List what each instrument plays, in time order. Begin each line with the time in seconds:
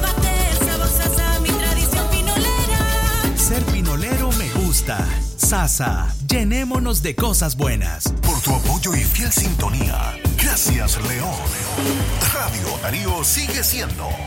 0.07 analog synth bass F#1, closed hi-hat
0.17 kick, closed hi-hat
0.28 closed hi-hat
0.39 analog synth bass B1, open hi-hat
0.50 analog synth bass B1, closed hi-hat
0.61 kick, snare, closed hi-hat
0.72 analog synth bass B1, closed hi-hat
0.83 analog synth bass B1, open hi-hat
0.94 analog synth bass B1, closed hi-hat
1.05 kick, closed hi-hat
1.16 closed hi-hat
1.27 analog synth bass B1, open hi-hat
1.38 analog synth bass B1
1.49 kick, snare, closed hi-hat
1.60 closed hi-hat
1.71 analog synth bass B1, open hi-hat
1.82 analog synth bass B1, closed hi-hat
1.93 kick, closed hi-hat
2.04 snare, closed hi-hat
2.14 analog synth bass E1, open hi-hat
2.25 analog synth bass E1, closed hi-hat
2.36 kick, snare, closed hi-hat
2.47 analog synth bass E1, closed hi-hat
2.58 analog synth bass E1, kick, open hi-hat
2.69 analog synth bass E1, closed hi-hat
2.80 kick, closed hi-hat
2.91 closed hi-hat
3.02 analog synth bass B1, open hi-hat
3.13 analog synth bass E1
3.24 kick, snare, closed hi-hat
3.35 closed hi-hat
3.46 analog synth bass E1, open hi-hat
3.57 analog synth bass E2, closed hi-hat
3.68 kick, closed hi-hat
3.79 closed hi-hat
3.90 open hi-hat
4.01 closed hi-hat
4.12 kick, closed hi-hat
4.23 closed hi-hat
4.33 open hi-hat
4.44 closed hi-hat
4.55 kick, closed hi-hat
4.66 closed hi-hat
4.77 open hi-hat
4.99 kick, closed hi-hat
5.10 closed hi-hat
5.21 open hi-hat
5.32 closed hi-hat
5.43 kick, closed hi-hat
5.54 closed hi-hat
5.65 open hi-hat
5.76 closed hi-hat
5.87 kick, closed hi-hat
5.98 closed hi-hat
6.09 open hi-hat
6.20 closed hi-hat
6.31 kick, closed hi-hat
6.42 closed hi-hat
6.53 open hi-hat
6.74 kick, closed hi-hat
6.85 closed hi-hat
6.96 open hi-hat
7.07 closed hi-hat
7.18 kick, closed hi-hat
7.29 closed hi-hat
7.40 open hi-hat
7.51 closed hi-hat
7.62 kick, closed hi-hat
7.73 closed hi-hat
7.84 open hi-hat
7.95 closed hi-hat
8.06 kick, closed hi-hat
8.17 closed hi-hat
8.28 open hi-hat
8.50 kick, closed hi-hat
8.60 closed hi-hat
8.71 open hi-hat
8.82 closed hi-hat
8.93 kick, closed hi-hat
9.04 closed hi-hat
9.15 open hi-hat
9.26 closed hi-hat
9.37 kick, closed hi-hat
9.48 closed hi-hat
9.59 kick, open hi-hat
9.70 closed hi-hat
9.81 kick, closed hi-hat
9.92 closed hi-hat
10.03 open hi-hat
10.14 closed hi-hat
10.25 kick, closed hi-hat
10.36 closed hi-hat
10.47 open hi-hat
10.58 closed hi-hat
10.68 kick, crash
11.78 snare
11.89 snare
12.00 kick